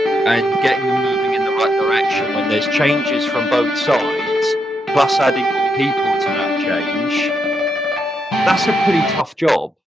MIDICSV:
0, 0, Header, 1, 3, 480
1, 0, Start_track
1, 0, Tempo, 689655
1, 28, Time_signature, 6, 3, 24, 8
1, 6410, End_track
2, 0, Start_track
2, 0, Title_t, "Overdriven electric guitar"
2, 0, Program_c, 0, 29
2, 40, Note_on_c, 0, 67, 82
2, 93, Note_off_c, 0, 67, 0
2, 98, Note_on_c, 0, 67, 52
2, 134, Note_off_c, 0, 67, 0
2, 137, Note_on_c, 0, 67, 62
2, 190, Note_off_c, 0, 67, 0
2, 193, Note_on_c, 0, 67, 56
2, 244, Note_off_c, 0, 67, 0
2, 247, Note_on_c, 0, 67, 69
2, 299, Note_off_c, 0, 67, 0
2, 302, Note_on_c, 0, 67, 59
2, 355, Note_off_c, 0, 67, 0
2, 361, Note_on_c, 0, 67, 68
2, 414, Note_off_c, 0, 67, 0
2, 417, Note_on_c, 0, 67, 61
2, 463, Note_off_c, 0, 67, 0
2, 466, Note_on_c, 0, 67, 74
2, 518, Note_off_c, 0, 67, 0
2, 522, Note_on_c, 0, 67, 65
2, 568, Note_off_c, 0, 67, 0
2, 570, Note_on_c, 0, 67, 75
2, 620, Note_off_c, 0, 67, 0
2, 623, Note_on_c, 0, 67, 60
2, 672, Note_off_c, 0, 67, 0
2, 675, Note_on_c, 0, 67, 69
2, 728, Note_off_c, 0, 67, 0
2, 730, Note_on_c, 0, 67, 64
2, 780, Note_off_c, 0, 67, 0
2, 783, Note_on_c, 0, 67, 74
2, 833, Note_off_c, 0, 67, 0
2, 836, Note_on_c, 0, 67, 66
2, 887, Note_off_c, 0, 67, 0
2, 890, Note_on_c, 0, 67, 72
2, 933, Note_off_c, 0, 67, 0
2, 936, Note_on_c, 0, 67, 58
2, 981, Note_off_c, 0, 67, 0
2, 984, Note_on_c, 0, 67, 69
2, 1037, Note_off_c, 0, 67, 0
2, 1046, Note_on_c, 0, 67, 58
2, 1094, Note_off_c, 0, 67, 0
2, 1096, Note_on_c, 0, 67, 71
2, 1145, Note_off_c, 0, 67, 0
2, 1148, Note_on_c, 0, 67, 58
2, 1193, Note_off_c, 0, 67, 0
2, 1196, Note_on_c, 0, 67, 66
2, 1249, Note_off_c, 0, 67, 0
2, 1261, Note_on_c, 0, 67, 57
2, 1309, Note_off_c, 0, 67, 0
2, 1312, Note_on_c, 0, 67, 68
2, 1360, Note_off_c, 0, 67, 0
2, 1363, Note_on_c, 0, 67, 58
2, 1416, Note_off_c, 0, 67, 0
2, 1422, Note_on_c, 0, 67, 67
2, 1464, Note_off_c, 0, 67, 0
2, 1467, Note_on_c, 0, 67, 52
2, 1482, Note_on_c, 0, 62, 68
2, 1520, Note_off_c, 0, 67, 0
2, 1530, Note_off_c, 0, 62, 0
2, 1533, Note_on_c, 0, 62, 48
2, 1580, Note_off_c, 0, 62, 0
2, 1583, Note_on_c, 0, 62, 62
2, 1637, Note_off_c, 0, 62, 0
2, 1640, Note_on_c, 0, 62, 53
2, 1694, Note_off_c, 0, 62, 0
2, 1698, Note_on_c, 0, 62, 64
2, 1747, Note_off_c, 0, 62, 0
2, 1750, Note_on_c, 0, 62, 57
2, 1801, Note_off_c, 0, 62, 0
2, 1803, Note_on_c, 0, 62, 67
2, 1849, Note_off_c, 0, 62, 0
2, 1852, Note_on_c, 0, 62, 58
2, 1906, Note_off_c, 0, 62, 0
2, 1912, Note_on_c, 0, 62, 63
2, 1962, Note_off_c, 0, 62, 0
2, 1965, Note_on_c, 0, 62, 58
2, 2010, Note_off_c, 0, 62, 0
2, 2013, Note_on_c, 0, 62, 68
2, 2066, Note_off_c, 0, 62, 0
2, 2069, Note_on_c, 0, 62, 56
2, 2123, Note_off_c, 0, 62, 0
2, 2127, Note_on_c, 0, 62, 69
2, 2172, Note_off_c, 0, 62, 0
2, 2174, Note_on_c, 0, 62, 59
2, 2228, Note_off_c, 0, 62, 0
2, 2231, Note_on_c, 0, 62, 63
2, 2277, Note_off_c, 0, 62, 0
2, 2280, Note_on_c, 0, 62, 55
2, 2334, Note_off_c, 0, 62, 0
2, 2337, Note_on_c, 0, 62, 65
2, 2387, Note_off_c, 0, 62, 0
2, 2390, Note_on_c, 0, 62, 55
2, 2441, Note_off_c, 0, 62, 0
2, 2444, Note_on_c, 0, 62, 66
2, 2498, Note_off_c, 0, 62, 0
2, 2506, Note_on_c, 0, 62, 56
2, 2559, Note_off_c, 0, 62, 0
2, 2562, Note_on_c, 0, 62, 61
2, 2602, Note_off_c, 0, 62, 0
2, 2604, Note_on_c, 0, 62, 54
2, 2655, Note_off_c, 0, 62, 0
2, 2658, Note_on_c, 0, 62, 61
2, 2694, Note_on_c, 0, 69, 85
2, 2711, Note_off_c, 0, 62, 0
2, 2746, Note_off_c, 0, 69, 0
2, 2749, Note_on_c, 0, 69, 57
2, 2796, Note_off_c, 0, 69, 0
2, 2799, Note_on_c, 0, 69, 70
2, 2853, Note_off_c, 0, 69, 0
2, 2856, Note_on_c, 0, 69, 63
2, 2911, Note_off_c, 0, 69, 0
2, 2919, Note_on_c, 0, 69, 75
2, 2967, Note_off_c, 0, 69, 0
2, 2970, Note_on_c, 0, 69, 68
2, 3025, Note_off_c, 0, 69, 0
2, 3032, Note_on_c, 0, 69, 68
2, 3078, Note_off_c, 0, 69, 0
2, 3081, Note_on_c, 0, 69, 56
2, 3136, Note_off_c, 0, 69, 0
2, 3395, Note_on_c, 0, 67, 97
2, 3441, Note_off_c, 0, 67, 0
2, 3444, Note_on_c, 0, 67, 72
2, 3499, Note_off_c, 0, 67, 0
2, 3506, Note_on_c, 0, 67, 78
2, 3561, Note_off_c, 0, 67, 0
2, 3568, Note_on_c, 0, 67, 69
2, 3619, Note_off_c, 0, 67, 0
2, 3621, Note_on_c, 0, 67, 82
2, 3664, Note_off_c, 0, 67, 0
2, 3666, Note_on_c, 0, 67, 79
2, 3721, Note_off_c, 0, 67, 0
2, 3729, Note_on_c, 0, 67, 83
2, 3781, Note_off_c, 0, 67, 0
2, 3783, Note_on_c, 0, 67, 79
2, 3830, Note_off_c, 0, 67, 0
2, 3833, Note_on_c, 0, 67, 93
2, 3884, Note_off_c, 0, 67, 0
2, 3887, Note_on_c, 0, 67, 74
2, 3939, Note_off_c, 0, 67, 0
2, 3942, Note_on_c, 0, 67, 84
2, 3994, Note_off_c, 0, 67, 0
2, 3997, Note_on_c, 0, 67, 74
2, 4045, Note_off_c, 0, 67, 0
2, 4048, Note_on_c, 0, 67, 81
2, 4103, Note_off_c, 0, 67, 0
2, 4110, Note_on_c, 0, 67, 72
2, 4156, Note_off_c, 0, 67, 0
2, 4159, Note_on_c, 0, 67, 85
2, 4212, Note_off_c, 0, 67, 0
2, 4215, Note_on_c, 0, 67, 69
2, 4269, Note_off_c, 0, 67, 0
2, 4272, Note_on_c, 0, 67, 85
2, 4324, Note_off_c, 0, 67, 0
2, 4327, Note_on_c, 0, 67, 71
2, 4357, Note_on_c, 0, 62, 85
2, 4382, Note_off_c, 0, 67, 0
2, 4405, Note_off_c, 0, 62, 0
2, 4408, Note_on_c, 0, 62, 62
2, 4453, Note_off_c, 0, 62, 0
2, 4456, Note_on_c, 0, 62, 70
2, 4509, Note_off_c, 0, 62, 0
2, 4518, Note_on_c, 0, 62, 67
2, 4567, Note_off_c, 0, 62, 0
2, 4570, Note_on_c, 0, 62, 80
2, 4618, Note_off_c, 0, 62, 0
2, 4620, Note_on_c, 0, 62, 65
2, 4673, Note_off_c, 0, 62, 0
2, 4675, Note_on_c, 0, 62, 78
2, 4728, Note_off_c, 0, 62, 0
2, 4734, Note_on_c, 0, 62, 69
2, 4776, Note_off_c, 0, 62, 0
2, 4779, Note_on_c, 0, 62, 80
2, 4831, Note_off_c, 0, 62, 0
2, 4834, Note_on_c, 0, 62, 65
2, 4878, Note_off_c, 0, 62, 0
2, 4881, Note_on_c, 0, 62, 76
2, 4934, Note_off_c, 0, 62, 0
2, 4940, Note_on_c, 0, 62, 61
2, 4989, Note_off_c, 0, 62, 0
2, 4992, Note_on_c, 0, 62, 70
2, 5045, Note_off_c, 0, 62, 0
2, 5073, Note_on_c, 0, 74, 74
2, 5122, Note_off_c, 0, 74, 0
2, 5124, Note_on_c, 0, 74, 59
2, 5175, Note_off_c, 0, 74, 0
2, 5178, Note_on_c, 0, 74, 67
2, 5233, Note_off_c, 0, 74, 0
2, 5242, Note_on_c, 0, 74, 62
2, 5283, Note_off_c, 0, 74, 0
2, 5285, Note_on_c, 0, 74, 66
2, 5339, Note_off_c, 0, 74, 0
2, 5342, Note_on_c, 0, 74, 58
2, 5397, Note_off_c, 0, 74, 0
2, 5401, Note_on_c, 0, 74, 64
2, 5456, Note_off_c, 0, 74, 0
2, 5460, Note_on_c, 0, 74, 57
2, 5508, Note_off_c, 0, 74, 0
2, 5511, Note_on_c, 0, 74, 59
2, 5548, Note_off_c, 0, 74, 0
2, 5551, Note_on_c, 0, 81, 83
2, 5773, Note_off_c, 0, 81, 0
2, 5792, Note_on_c, 0, 79, 77
2, 5843, Note_off_c, 0, 79, 0
2, 5846, Note_on_c, 0, 79, 54
2, 5892, Note_off_c, 0, 79, 0
2, 5895, Note_on_c, 0, 79, 63
2, 5949, Note_off_c, 0, 79, 0
2, 5957, Note_on_c, 0, 79, 54
2, 6011, Note_off_c, 0, 79, 0
2, 6014, Note_on_c, 0, 79, 64
2, 6062, Note_off_c, 0, 79, 0
2, 6065, Note_on_c, 0, 79, 57
2, 6119, Note_off_c, 0, 79, 0
2, 6122, Note_on_c, 0, 79, 64
2, 6176, Note_off_c, 0, 79, 0
2, 6184, Note_on_c, 0, 79, 54
2, 6233, Note_off_c, 0, 79, 0
2, 6235, Note_on_c, 0, 79, 58
2, 6277, Note_on_c, 0, 76, 72
2, 6290, Note_off_c, 0, 79, 0
2, 6410, Note_off_c, 0, 76, 0
2, 6410, End_track
3, 0, Start_track
3, 0, Title_t, "Distorted electric guitar"
3, 0, Program_c, 1, 30
3, 5788, Note_on_c, 1, 55, 64
3, 5792, Note_on_c, 1, 57, 81
3, 5835, Note_off_c, 1, 55, 0
3, 5838, Note_on_c, 1, 55, 44
3, 5843, Note_off_c, 1, 57, 0
3, 5846, Note_on_c, 1, 57, 54
3, 5884, Note_off_c, 1, 55, 0
3, 5887, Note_on_c, 1, 55, 54
3, 5893, Note_off_c, 1, 57, 0
3, 5896, Note_on_c, 1, 57, 66
3, 5938, Note_off_c, 1, 55, 0
3, 5941, Note_on_c, 1, 55, 45
3, 5943, Note_off_c, 1, 57, 0
3, 5946, Note_on_c, 1, 57, 56
3, 5994, Note_off_c, 1, 55, 0
3, 5999, Note_off_c, 1, 57, 0
3, 6002, Note_on_c, 1, 55, 58
3, 6003, Note_on_c, 1, 57, 62
3, 6046, Note_off_c, 1, 55, 0
3, 6049, Note_on_c, 1, 55, 46
3, 6051, Note_off_c, 1, 57, 0
3, 6054, Note_on_c, 1, 57, 57
3, 6102, Note_off_c, 1, 55, 0
3, 6106, Note_off_c, 1, 57, 0
3, 6109, Note_on_c, 1, 57, 64
3, 6114, Note_on_c, 1, 55, 52
3, 6154, Note_off_c, 1, 57, 0
3, 6157, Note_on_c, 1, 57, 60
3, 6163, Note_off_c, 1, 55, 0
3, 6166, Note_on_c, 1, 55, 49
3, 6210, Note_off_c, 1, 57, 0
3, 6217, Note_off_c, 1, 55, 0
3, 6217, Note_on_c, 1, 57, 71
3, 6220, Note_on_c, 1, 55, 53
3, 6262, Note_off_c, 1, 55, 0
3, 6265, Note_on_c, 1, 55, 50
3, 6267, Note_off_c, 1, 57, 0
3, 6270, Note_on_c, 1, 57, 61
3, 6308, Note_off_c, 1, 55, 0
3, 6310, Note_on_c, 1, 55, 53
3, 6319, Note_off_c, 1, 57, 0
3, 6322, Note_on_c, 1, 57, 73
3, 6364, Note_off_c, 1, 55, 0
3, 6368, Note_off_c, 1, 57, 0
3, 6371, Note_on_c, 1, 55, 47
3, 6371, Note_on_c, 1, 57, 61
3, 6410, Note_off_c, 1, 55, 0
3, 6410, Note_off_c, 1, 57, 0
3, 6410, End_track
0, 0, End_of_file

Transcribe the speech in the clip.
and getting them moving in the right direction when there's changes from both sides, plus adding more people to that change. That's a pretty tough job.